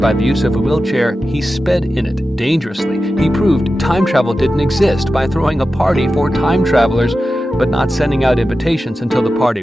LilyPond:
<<
  \new Staff \with { instrumentName = "Soft synth lead" } { \time 4/4 \key bes \lydian \tempo 4 = 76 r1 | r8. bes'16 c''8 a'8 g'4 r8 g'16 a'16~ | a'8. bes'16 c''8 a'8 g'4 r8 a'16 bes'16 | }
  \new Staff \with { instrumentName = "Tine electric piano" } { \time 4/4 \key bes \lydian <g bes d' e' a'>2.~ <g bes d' e' a'>8 <g bes d' e' a'>8 | <g c' e' f' a'>2.~ <g c' e' f' a'>8 <g c' e' f' a'>8 | <bes c' d' f' a'>2.~ <bes c' d' f' a'>8 <g bes d' e' a'>8 | }
  \new Staff \with { instrumentName = "Fingered electric bass" } { \clef bass \time 4/4 \key bes \lydian c,8. c,16 r8 c,4. r4 | f,,8. f,,16 r8 f,,4. f,,4 | bes,,8. bes,,16 r8 bes,,4. r4 | }
>>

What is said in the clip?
by the use of a wheelchair, he sped in it dangerously. He proved time travel didn't exist by throwing a party for time travelers, but not sending out invitations until the party